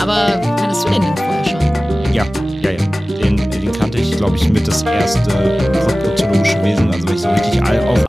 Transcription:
Already playing: double bass A#1, upright piano D3 D4
0.13 tenor saxophone A3, flute F5, high conga, maracas
0.27 upright piano F3 F4, high bongo, high conga, short guiro, claves, maracas
0.41 double bass A#2, upright piano D3 D4, tenor saxophone D4, flute A5, high conga, short guiro, maracas
0.57 high bongo, high conga, long guiro, claves, maracas
0.71 upright piano F3 F4, tenor saxophone D4, flute A#5, high conga, maracas
0.86 double bass G2, high bongo, low bongo, high conga, short guiro, maracas
0.99 tenor saxophone C4, upright piano D4 D5, flute A5, high conga, short guiro, maracas
1.16 tenor saxophone B3, flute G5, high bongo, high conga, long guiro, claves, maracas
1.30 upright piano G3 G4, high bongo, high conga, maracas
1.46 tenor saxophone B3, flute F5, high bongo, high conga, short guiro, maracas
1.58 double bass D2, upright piano F3 F4, high bongo, high conga, short guiro, maracas
1.75 high bongo, high conga, long guiro, claves, maracas
1.89 double bass D2, upright piano G3 G4, high bongo, high conga, maracas
2.04 double bass C2, high bongo, low bongo, high conga, short guiro, maracas
2.19 upright piano G3 G4, short guiro, claves, maracas
2.34 upright piano D#3 D#4, high bongo, high conga, long guiro, maracas
2.49 high conga, maracas
2.64 upright piano G3 G4, high bongo, high conga, short guiro, claves, maracas
2.78 double bass G2, upright piano D#3 D#4, high conga, short guiro, maracas
2.93 high bongo, high conga, long guiro, claves, maracas
3.08 upright piano G3 G4, high conga, maracas
3.22 double bass C2, high bongo, low bongo, high conga, short guiro, maracas
3.37 upright piano D#4 D#5, high conga, short guiro, maracas
3.52 high bongo, high conga, long guiro, claves, maracas
3.66 upright piano A#3 A#4, high bongo, high conga, maracas
3.81 high bongo, high conga, short guiro, maracas
3.96 double bass D#2, upright piano G3 G4, high bongo, high conga, short guiro, maracas
4.12 low bongo, high conga, long guiro, claves, maracas
4.26 double bass D2, upright piano A#3 A#4, low bongo, high conga, maracas
4.40 double bass D#2, low bongo, high conga, short guiro, maracas
4.55 upright piano G3 G4, low bongo, high conga, short guiro, claves, maracas
4.70 upright piano D#3 D#4 D#5, high bongo, high conga, long guiro, maracas
4.86 tenor saxophone A#3, flute F5, high conga, maracas
4.99 upright piano G3 G4 A#4, high bongo, high conga, short guiro, claves, maracas
5.15 double bass A#1, upright piano D#3 D#4 D#5, high conga, short guiro, maracas
5.29 tenor saxophone G3, flute D#5, high bongo, high conga, long guiro, claves, maracas
5.44 upright piano G3 G4 A#4, high conga, maracas
5.59 double bass C2, tenor saxophone D#3, flute C5, high bongo, low bongo, high conga, short guiro, maracas
5.74 upright piano E3 E4 E5, high conga, short guiro, maracas
5.88 tenor saxophone G3, flute D5, high bongo, high conga, long guiro, claves, maracas
6.03 upright piano G3 G4 A#4, high bongo, high conga, maracas
6.18 tenor saxophone G3, flute E5, high bongo, high conga, short guiro, maracas
6.32 double bass G2, upright piano E3 E4 E5, high bongo, high conga, short guiro, maracas
6.48 high bongo, high conga, long guiro, claves, maracas
6.62 upright piano G3 G4 A#4, high bongo, high conga, maracas
6.77 double bass F2, upright piano E3 E4 E5, high bongo, low bongo, high conga, short guiro, maracas
6.92 high conga, short guiro, claves, maracas
7.07 upright piano F3 F4 F5, high bongo, high conga, long guiro, maracas
7.22 tenor saxophone G#3, flute F5, high conga, maracas
7.36 upright piano G#3 G#4 C5, high bongo, high conga, short guiro, claves, maracas
7.51 double bass C2, upright piano F3 F4 F5, high conga, short guiro, maracas
7.65 tenor saxophone G3, flute D#5, high bongo, high conga, long guiro, claves, maracas
7.80 upright piano G#3 G#4 C5, high conga, maracas
7.95 double bass D2, tenor saxophone D#3, flute C5, high bongo, low bongo, high conga, short guiro, maracas

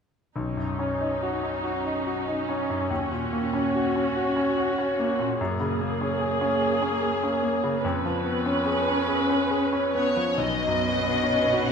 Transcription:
0.36 grand piano B1, viola section C#4 D#4
0.57 grand piano F#2
0.79 grand piano C#4
1.01 grand piano D#4
1.23 grand piano F#4
1.44 grand piano D#4
1.63 grand piano F#4
1.85 grand piano D#4
2.07 grand piano F#4
2.27 grand piano D#4
2.49 grand piano C#4
2.70 grand piano F#2
2.90 grand piano D#2, viola section F#4
3.12 grand piano A#2
3.33 grand piano A#3
3.53 grand piano C#4
3.75 grand piano F#4
3.96 grand piano C#4
4.16 grand piano F#4
4.36 grand piano C#4
4.57 grand piano F#4
4.78 grand piano C#4
4.99 grand piano A#3
5.19 grand piano A#2
5.39 grand piano F#2, viola section A#3 G#4
5.60 grand piano C#3
5.81 grand piano A#3
6.01 grand piano C#4
6.21 grand piano G#4
6.41 grand piano C#4
6.62 grand piano G#4
6.82 grand piano C#4
7.03 grand piano G#4
7.23 grand piano C#4
7.43 grand piano A#3
7.64 grand piano C#3
7.83 grand piano F2, viola section C#4 B4
8.05 grand piano F3
8.25 grand piano B3
8.46 grand piano C#4
8.66 grand piano G#4
8.88 grand piano C#4
9.08 grand piano G#4
9.30 grand piano C#4
9.50 grand piano G#4
9.73 grand piano C#4
9.95 grand piano B3, violin section C#5
10.16 grand piano F3
10.38 grand piano B1, cello section B2, viola section C#4 B4, violin section D#5
10.67 grand piano F#2
10.95 grand piano B3
11.23 grand piano C#4
11.53 grand piano F#4
11.68 violin section F#5

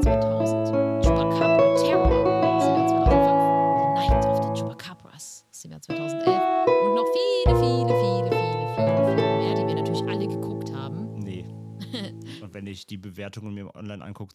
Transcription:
0.03 steel-string acoustic guitar A2 A4, kick
0.40 steel-string acoustic guitar E4
0.73 steel-string acoustic guitar C#4
1.04 steel-string acoustic guitar E3 E4, kick
1.41 steel-string acoustic guitar E5
1.59 steel-string acoustic guitar C#5
1.75 steel-string acoustic guitar B4
1.93 steel-string acoustic guitar F#4
2.05 steel-string acoustic guitar A2, kick
2.11 steel-string acoustic guitar B4
2.25 steel-string acoustic guitar F#4
2.42 steel-string acoustic guitar E4
2.61 steel-string acoustic guitar C#4
2.77 steel-string acoustic guitar E4
3.06 steel-string acoustic guitar E3, kick
3.11 steel-string acoustic guitar C#4
3.76 steel-string acoustic guitar E3
4.09 steel-string acoustic guitar A2 E3, kick
5.90 steel-string acoustic guitar E4
6.27 steel-string acoustic guitar F#4
6.67 steel-string acoustic guitar B4
7.46 steel-string acoustic guitar A#2 F4, kick
7.90 steel-string acoustic guitar B4
8.32 steel-string acoustic guitar A4
8.77 steel-string acoustic guitar A2
8.87 steel-string acoustic guitar E3
8.97 steel-string acoustic guitar C#4
9.07 steel-string acoustic guitar G4
9.18 steel-string acoustic guitar A4

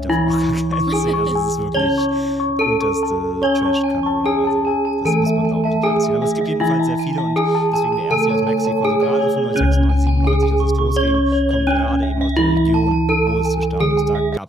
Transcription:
Already playing: kettle gongs C#2
0.09 bronze metallophone E3 E4, kettle gongs E4 G#5
0.30 kettle gongs C#6
0.73 kettle gongs C#6
0.92 kettle gongs D4 G#5, bronze metallophone G#4
1.14 kettle gongs C#6
1.35 kettle gongs G#5
1.74 kettle gongs C#3 A5, bronze metallophone C#4 C#5
1.98 kettle gongs C#6
2.40 kettle gongs C#6
2.59 kettle gongs D4 A5, bronze metallophone A4
2.81 kettle gongs C#6
3.03 kettle gongs A5
3.42 bronze metallophone C#4 C#5 C#6, kettle gongs C#5 G#5
3.63 kettle gongs A5, bronze metallophone C#6
3.84 bronze metallophone G#5
4.03 kettle gongs A5, bronze metallophone C#6
4.24 kettle gongs D4 G#5, bronze metallophone G#4 G#5
4.45 bronze metallophone G#5, kettle gongs A5
4.65 kettle gongs G#5, bronze metallophone A5
4.85 bronze metallophone A5
5.05 kettle gongs E3 G#5, bronze metallophone A3 A4 A5
5.24 kettle gongs E5, bronze metallophone A5
5.45 bronze metallophone G#5
5.64 kettle gongs E5, bronze metallophone A5
5.83 kettle gongs D4 G#5, bronze metallophone G#4 G#5
6.03 kettle gongs E5, bronze metallophone G#5
6.22 bronze metallophone E5, kettle gongs G#5
6.41 bronze metallophone E5
6.60 bronze metallophone E3 E4 E5, kettle gongs E4 G#5
6.79 bronze metallophone E5, kettle gongs A5
6.99 bronze metallophone G#5
7.18 bronze metallophone E5, kettle gongs A5
7.36 kettle gongs D4 G#5, bronze metallophone G#4 G#5
7.55 bronze metallophone G#5, kettle gongs A5
7.73 kettle gongs G#5, bronze metallophone A5
7.92 bronze metallophone A5
8.10 kettle gongs C#3 G#5, bronze metallophone A3 A4 A5
8.29 kettle gongs C#5, bronze metallophone A5
8.47 bronze metallophone G#5
8.65 kettle gongs C#5, bronze metallophone A5
8.83 kettle gongs D4 G#5, bronze metallophone G#4 G#5
9.01 kettle gongs C#5, bronze metallophone G#5
9.19 bronze metallophone C#5, kettle gongs G#5
9.36 bronze metallophone C#5
9.54 bronze metallophone C#3 C#4 C#5, kettle gongs C#4
9.60 kettle gongs C#2
9.72 bronze metallophone C#5
9.89 bronze metallophone G#5
10.07 bronze metallophone G#5
10.24 kettle gongs D4, bronze metallophone G#4 G#5
10.43 bronze metallophone G#5
10.60 bronze metallophone C#6
10.79 bronze metallophone C#6
10.96 bronze metallophone C#4 C#5 C#6
11.14 bronze metallophone C#6
11.32 bronze metallophone C#5
11.51 bronze metallophone C#5
11.67 bronze metallophone C#4 C#5, kettle gongs D4
11.85 bronze metallophone C#5
12.03 bronze metallophone E5
12.21 bronze metallophone E5
12.37 bronze metallophone E3 E4 E5, kettle gongs E4
12.57 bronze metallophone E5
12.74 bronze metallophone A5
12.91 bronze metallophone A5
13.08 kettle gongs D4, bronze metallophone A4 A5
13.27 bronze metallophone A5
13.45 bronze metallophone G#5
13.63 bronze metallophone G#5
13.80 kettle gongs D3, bronze metallophone G#3 G#4 G#5
13.97 bronze metallophone G#5
14.15 bronze metallophone E5
14.33 bronze metallophone E5

